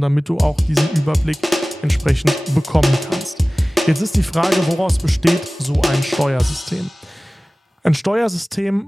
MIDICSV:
0, 0, Header, 1, 2, 480
1, 0, Start_track
1, 0, Tempo, 375000
1, 508, Time_signature, 4, 2, 24, 8
1, 11192, End_track
2, 0, Start_track
2, 0, Title_t, "Drums"
2, 509, Note_on_c, 9, 36, 115
2, 509, Note_on_c, 9, 42, 91
2, 637, Note_off_c, 9, 36, 0
2, 637, Note_off_c, 9, 42, 0
2, 749, Note_on_c, 9, 36, 98
2, 749, Note_on_c, 9, 42, 71
2, 877, Note_off_c, 9, 36, 0
2, 877, Note_off_c, 9, 42, 0
2, 988, Note_on_c, 9, 38, 117
2, 988, Note_on_c, 9, 42, 91
2, 1116, Note_off_c, 9, 38, 0
2, 1116, Note_off_c, 9, 42, 0
2, 1227, Note_on_c, 9, 42, 68
2, 1355, Note_off_c, 9, 42, 0
2, 1467, Note_on_c, 9, 42, 87
2, 1468, Note_on_c, 9, 36, 115
2, 1595, Note_off_c, 9, 42, 0
2, 1596, Note_off_c, 9, 36, 0
2, 1708, Note_on_c, 9, 42, 70
2, 1836, Note_off_c, 9, 42, 0
2, 1837, Note_on_c, 9, 38, 56
2, 1949, Note_off_c, 9, 38, 0
2, 1949, Note_on_c, 9, 38, 119
2, 1949, Note_on_c, 9, 42, 89
2, 2077, Note_off_c, 9, 38, 0
2, 2077, Note_off_c, 9, 42, 0
2, 2080, Note_on_c, 9, 38, 44
2, 2192, Note_on_c, 9, 42, 70
2, 2208, Note_off_c, 9, 38, 0
2, 2320, Note_off_c, 9, 42, 0
2, 2430, Note_on_c, 9, 36, 114
2, 2431, Note_on_c, 9, 42, 89
2, 2558, Note_off_c, 9, 36, 0
2, 2559, Note_off_c, 9, 42, 0
2, 2559, Note_on_c, 9, 42, 45
2, 2669, Note_off_c, 9, 42, 0
2, 2669, Note_on_c, 9, 36, 97
2, 2669, Note_on_c, 9, 42, 70
2, 2797, Note_off_c, 9, 36, 0
2, 2797, Note_off_c, 9, 42, 0
2, 2910, Note_on_c, 9, 38, 120
2, 2910, Note_on_c, 9, 42, 89
2, 3038, Note_off_c, 9, 38, 0
2, 3038, Note_off_c, 9, 42, 0
2, 3038, Note_on_c, 9, 42, 46
2, 3150, Note_on_c, 9, 46, 83
2, 3166, Note_off_c, 9, 42, 0
2, 3278, Note_off_c, 9, 46, 0
2, 3389, Note_on_c, 9, 42, 90
2, 3516, Note_on_c, 9, 36, 101
2, 3517, Note_off_c, 9, 42, 0
2, 3626, Note_on_c, 9, 38, 121
2, 3626, Note_on_c, 9, 42, 69
2, 3644, Note_off_c, 9, 36, 0
2, 3754, Note_off_c, 9, 38, 0
2, 3754, Note_off_c, 9, 42, 0
2, 3754, Note_on_c, 9, 38, 56
2, 3868, Note_on_c, 9, 42, 89
2, 3882, Note_off_c, 9, 38, 0
2, 3995, Note_on_c, 9, 38, 51
2, 3996, Note_off_c, 9, 42, 0
2, 4108, Note_on_c, 9, 42, 69
2, 4123, Note_off_c, 9, 38, 0
2, 4236, Note_off_c, 9, 42, 0
2, 4347, Note_on_c, 9, 42, 88
2, 4348, Note_on_c, 9, 36, 112
2, 4475, Note_off_c, 9, 42, 0
2, 4476, Note_off_c, 9, 36, 0
2, 4588, Note_on_c, 9, 36, 97
2, 4588, Note_on_c, 9, 42, 68
2, 4716, Note_off_c, 9, 36, 0
2, 4716, Note_off_c, 9, 42, 0
2, 4826, Note_on_c, 9, 38, 120
2, 4826, Note_on_c, 9, 42, 91
2, 4954, Note_off_c, 9, 38, 0
2, 4954, Note_off_c, 9, 42, 0
2, 5065, Note_on_c, 9, 42, 72
2, 5193, Note_off_c, 9, 42, 0
2, 5306, Note_on_c, 9, 42, 90
2, 5307, Note_on_c, 9, 36, 109
2, 5434, Note_off_c, 9, 42, 0
2, 5435, Note_off_c, 9, 36, 0
2, 5547, Note_on_c, 9, 42, 70
2, 5674, Note_on_c, 9, 38, 56
2, 5675, Note_off_c, 9, 42, 0
2, 5786, Note_off_c, 9, 38, 0
2, 5786, Note_on_c, 9, 38, 122
2, 5786, Note_on_c, 9, 42, 89
2, 5914, Note_off_c, 9, 38, 0
2, 5914, Note_off_c, 9, 42, 0
2, 5914, Note_on_c, 9, 38, 43
2, 6027, Note_on_c, 9, 42, 69
2, 6042, Note_off_c, 9, 38, 0
2, 6155, Note_off_c, 9, 42, 0
2, 6265, Note_on_c, 9, 42, 90
2, 6267, Note_on_c, 9, 36, 112
2, 6393, Note_off_c, 9, 42, 0
2, 6395, Note_off_c, 9, 36, 0
2, 6396, Note_on_c, 9, 42, 44
2, 6506, Note_off_c, 9, 42, 0
2, 6506, Note_on_c, 9, 42, 68
2, 6507, Note_on_c, 9, 36, 97
2, 6634, Note_off_c, 9, 42, 0
2, 6635, Note_off_c, 9, 36, 0
2, 6748, Note_on_c, 9, 38, 119
2, 6748, Note_on_c, 9, 42, 89
2, 6876, Note_off_c, 9, 38, 0
2, 6876, Note_off_c, 9, 42, 0
2, 6877, Note_on_c, 9, 42, 44
2, 6988, Note_on_c, 9, 46, 86
2, 7005, Note_off_c, 9, 42, 0
2, 7116, Note_off_c, 9, 46, 0
2, 7228, Note_on_c, 9, 42, 93
2, 7356, Note_off_c, 9, 42, 0
2, 7356, Note_on_c, 9, 36, 100
2, 7470, Note_on_c, 9, 38, 118
2, 7470, Note_on_c, 9, 42, 70
2, 7484, Note_off_c, 9, 36, 0
2, 7598, Note_off_c, 9, 38, 0
2, 7598, Note_off_c, 9, 42, 0
2, 7599, Note_on_c, 9, 38, 57
2, 7710, Note_on_c, 9, 42, 90
2, 7727, Note_off_c, 9, 38, 0
2, 7838, Note_off_c, 9, 42, 0
2, 7840, Note_on_c, 9, 38, 53
2, 7952, Note_on_c, 9, 42, 68
2, 7968, Note_off_c, 9, 38, 0
2, 8080, Note_off_c, 9, 42, 0
2, 8190, Note_on_c, 9, 36, 112
2, 8191, Note_on_c, 9, 49, 89
2, 8318, Note_off_c, 9, 36, 0
2, 8319, Note_off_c, 9, 49, 0
2, 11192, End_track
0, 0, End_of_file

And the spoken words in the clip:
damit du auch diesen Überblick entsprechend bekommen kannst. Jetzt ist die Frage, woraus besteht so ein Steuersystem? Ein Steuersystem